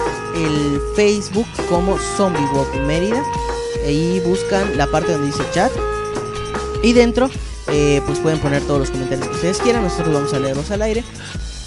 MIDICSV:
0, 0, Header, 1, 6, 480
1, 0, Start_track
1, 0, Tempo, 763359
1, 40, Time_signature, 4, 2, 24, 8
1, 6582, End_track
2, 0, Start_track
2, 0, Title_t, "Clarinet"
2, 0, Program_c, 0, 71
2, 39, Note_on_c, 0, 68, 69
2, 830, Note_off_c, 0, 68, 0
2, 999, Note_on_c, 0, 67, 71
2, 1477, Note_on_c, 0, 70, 83
2, 1487, Note_off_c, 0, 67, 0
2, 1716, Note_on_c, 0, 72, 72
2, 1725, Note_off_c, 0, 70, 0
2, 1951, Note_off_c, 0, 72, 0
2, 1955, Note_on_c, 0, 70, 70
2, 2915, Note_on_c, 0, 68, 79
2, 2924, Note_off_c, 0, 70, 0
2, 3156, Note_off_c, 0, 68, 0
2, 3161, Note_on_c, 0, 68, 67
2, 3403, Note_on_c, 0, 72, 74
2, 3412, Note_off_c, 0, 68, 0
2, 3588, Note_on_c, 0, 70, 54
2, 3597, Note_off_c, 0, 72, 0
2, 3639, Note_on_c, 0, 68, 77
2, 3648, Note_off_c, 0, 70, 0
2, 4598, Note_off_c, 0, 68, 0
2, 4834, Note_on_c, 0, 67, 77
2, 5039, Note_off_c, 0, 67, 0
2, 5039, Note_on_c, 0, 67, 49
2, 5077, Note_on_c, 0, 65, 71
2, 5087, Note_off_c, 0, 67, 0
2, 5557, Note_off_c, 0, 65, 0
2, 5565, Note_on_c, 0, 65, 66
2, 5795, Note_on_c, 0, 68, 73
2, 5805, Note_off_c, 0, 65, 0
2, 6029, Note_off_c, 0, 68, 0
2, 6033, Note_on_c, 0, 67, 64
2, 6276, Note_on_c, 0, 68, 75
2, 6285, Note_off_c, 0, 67, 0
2, 6582, Note_off_c, 0, 68, 0
2, 6582, End_track
3, 0, Start_track
3, 0, Title_t, "Qanun"
3, 0, Program_c, 1, 107
3, 0, Note_on_c, 1, 65, 64
3, 0, Note_on_c, 1, 67, 53
3, 0, Note_on_c, 1, 70, 81
3, 36, Note_on_c, 1, 68, 82
3, 74, Note_off_c, 1, 67, 0
3, 507, Note_off_c, 1, 70, 0
3, 530, Note_off_c, 1, 65, 0
3, 996, Note_on_c, 1, 67, 70
3, 1034, Note_off_c, 1, 68, 0
3, 1188, Note_on_c, 1, 65, 60
3, 1231, Note_off_c, 1, 67, 0
3, 1233, Note_on_c, 1, 67, 90
3, 1472, Note_on_c, 1, 70, 83
3, 1717, Note_on_c, 1, 72, 81
3, 1956, Note_off_c, 1, 70, 0
3, 1958, Note_on_c, 1, 70, 83
3, 2023, Note_off_c, 1, 67, 0
3, 2034, Note_off_c, 1, 65, 0
3, 2380, Note_off_c, 1, 72, 0
3, 2912, Note_on_c, 1, 68, 87
3, 2947, Note_off_c, 1, 70, 0
3, 3158, Note_off_c, 1, 68, 0
3, 3161, Note_on_c, 1, 68, 88
3, 3398, Note_on_c, 1, 72, 89
3, 3631, Note_off_c, 1, 68, 0
3, 3633, Note_on_c, 1, 68, 73
3, 4061, Note_off_c, 1, 72, 0
3, 4570, Note_off_c, 1, 68, 0
3, 4837, Note_on_c, 1, 67, 68
3, 5080, Note_on_c, 1, 65, 76
3, 5554, Note_off_c, 1, 65, 0
3, 5556, Note_on_c, 1, 65, 75
3, 5627, Note_off_c, 1, 67, 0
3, 5802, Note_on_c, 1, 68, 85
3, 6046, Note_on_c, 1, 67, 93
3, 6084, Note_off_c, 1, 68, 0
3, 6159, Note_off_c, 1, 65, 0
3, 6162, Note_on_c, 1, 65, 80
3, 6279, Note_on_c, 1, 68, 90
3, 6316, Note_off_c, 1, 67, 0
3, 6582, Note_off_c, 1, 65, 0
3, 6582, Note_off_c, 1, 68, 0
3, 6582, End_track
4, 0, Start_track
4, 0, Title_t, "Upright bass"
4, 0, Program_c, 2, 32
4, 40, Note_on_c, 2, 48, 90
4, 844, Note_off_c, 2, 48, 0
4, 998, Note_on_c, 2, 48, 83
4, 1803, Note_off_c, 2, 48, 0
4, 1955, Note_on_c, 2, 48, 82
4, 2761, Note_off_c, 2, 48, 0
4, 2914, Note_on_c, 2, 48, 97
4, 3721, Note_off_c, 2, 48, 0
4, 3874, Note_on_c, 2, 48, 96
4, 4681, Note_off_c, 2, 48, 0
4, 4833, Note_on_c, 2, 48, 91
4, 5641, Note_off_c, 2, 48, 0
4, 5794, Note_on_c, 2, 48, 91
4, 6582, Note_off_c, 2, 48, 0
4, 6582, End_track
5, 0, Start_track
5, 0, Title_t, "Darbuka"
5, 41, Note_on_c, 9, 64, 98
5, 104, Note_off_c, 9, 64, 0
5, 162, Note_on_c, 9, 62, 24
5, 225, Note_off_c, 9, 62, 0
5, 278, Note_on_c, 9, 63, 65
5, 341, Note_off_c, 9, 63, 0
5, 761, Note_on_c, 9, 62, 25
5, 824, Note_off_c, 9, 62, 0
5, 998, Note_on_c, 9, 64, 92
5, 1061, Note_off_c, 9, 64, 0
5, 1478, Note_on_c, 9, 63, 64
5, 1541, Note_off_c, 9, 63, 0
5, 1959, Note_on_c, 9, 64, 98
5, 2022, Note_off_c, 9, 64, 0
5, 2075, Note_on_c, 9, 62, 22
5, 2138, Note_off_c, 9, 62, 0
5, 2194, Note_on_c, 9, 63, 61
5, 2257, Note_off_c, 9, 63, 0
5, 2678, Note_on_c, 9, 62, 25
5, 2740, Note_off_c, 9, 62, 0
5, 2913, Note_on_c, 9, 64, 99
5, 2976, Note_off_c, 9, 64, 0
5, 3395, Note_on_c, 9, 63, 67
5, 3458, Note_off_c, 9, 63, 0
5, 3877, Note_on_c, 9, 64, 100
5, 3940, Note_off_c, 9, 64, 0
5, 3998, Note_on_c, 9, 62, 28
5, 4061, Note_off_c, 9, 62, 0
5, 4116, Note_on_c, 9, 63, 73
5, 4179, Note_off_c, 9, 63, 0
5, 4835, Note_on_c, 9, 64, 98
5, 4898, Note_off_c, 9, 64, 0
5, 5319, Note_on_c, 9, 63, 71
5, 5382, Note_off_c, 9, 63, 0
5, 5794, Note_on_c, 9, 64, 109
5, 5857, Note_off_c, 9, 64, 0
5, 5915, Note_on_c, 9, 62, 26
5, 5978, Note_off_c, 9, 62, 0
5, 6036, Note_on_c, 9, 63, 76
5, 6099, Note_off_c, 9, 63, 0
5, 6517, Note_on_c, 9, 62, 26
5, 6580, Note_off_c, 9, 62, 0
5, 6582, End_track
6, 0, Start_track
6, 0, Title_t, "Frame drum"
6, 39, Note_on_c, 9, 64, 85
6, 102, Note_off_c, 9, 64, 0
6, 278, Note_on_c, 9, 64, 68
6, 341, Note_off_c, 9, 64, 0
6, 998, Note_on_c, 9, 64, 90
6, 1061, Note_off_c, 9, 64, 0
6, 1476, Note_on_c, 9, 64, 74
6, 1539, Note_off_c, 9, 64, 0
6, 1956, Note_on_c, 9, 64, 77
6, 2019, Note_off_c, 9, 64, 0
6, 2194, Note_on_c, 9, 64, 69
6, 2257, Note_off_c, 9, 64, 0
6, 2911, Note_on_c, 9, 64, 79
6, 2974, Note_off_c, 9, 64, 0
6, 3395, Note_on_c, 9, 64, 67
6, 3458, Note_off_c, 9, 64, 0
6, 3875, Note_on_c, 9, 64, 81
6, 3938, Note_off_c, 9, 64, 0
6, 4114, Note_on_c, 9, 64, 70
6, 4177, Note_off_c, 9, 64, 0
6, 4830, Note_on_c, 9, 64, 94
6, 4893, Note_off_c, 9, 64, 0
6, 5314, Note_on_c, 9, 64, 63
6, 5377, Note_off_c, 9, 64, 0
6, 5794, Note_on_c, 9, 64, 86
6, 5857, Note_off_c, 9, 64, 0
6, 6034, Note_on_c, 9, 64, 65
6, 6097, Note_off_c, 9, 64, 0
6, 6582, End_track
0, 0, End_of_file